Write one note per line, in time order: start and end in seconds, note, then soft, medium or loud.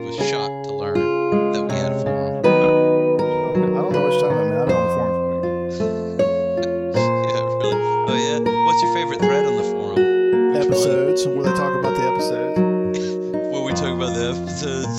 0.00 0.18 A#2 medium
0.00 0.14 A#3 medium
0.00 0.14 C#4 soft
0.00 0.14 F4 soft
0.00 0.20 A#4 loud
0.18 2.05 C#3 medium
0.18 1.70 G#4 loud
0.95 1.69 F4 medium
1.32 2.43 G#3 medium
1.69 2.06 C3 medium
1.69 2.43 C#5 loud
2.06 2.43 C#3 medium
2.44 3.90 D#3 medium
2.44 3.54 F#3 medium
2.44 4.63 B3 soft
2.44 4.64 D#4 medium
2.44 3.18 B4 loud
3.19 3.93 A#4 loud
3.55 4.30 F#3 medium
3.91 4.29 C#3 medium
3.91 4.68 B4 medium
4.30 4.67 D#3 medium
4.67 6.94 F2 medium
4.67 6.19 C5 loud
5.43 6.56 F4 soft
5.80 6.90 A3 medium
6.19 6.95 C#5 medium
6.57 6.90 F4 soft
6.94 9.19 A#2 medium
6.94 7.71 C5 loud
7.64 8.45 G#4 medium
7.72 8.45 A#4 loud
8.08 9.25 A#3 medium
8.46 9.21 A#4 medium
8.82 9.16 F4 medium
9.19 11.41 F#3 medium
9.19 9.96 G#4 medium
9.59 10.32 A#3 soft
9.96 11.06 F#4 medium
10.32 11.44 A#3 medium
10.72 11.46 C#5 medium
11.07 11.41 F#4 soft
11.44 12.55 F#3 medium
11.44 11.83 C5 loud
11.84 14.98 A#4 medium
12.19 13.32 D#4 soft
12.56 13.65 F#3 medium
13.33 13.66 D#4 soft
13.70 14.84 F2 medium
13.70 14.06 F4 medium
14.08 14.45 F4 soft
14.47 14.98 F4 soft
14.83 14.98 A#2 medium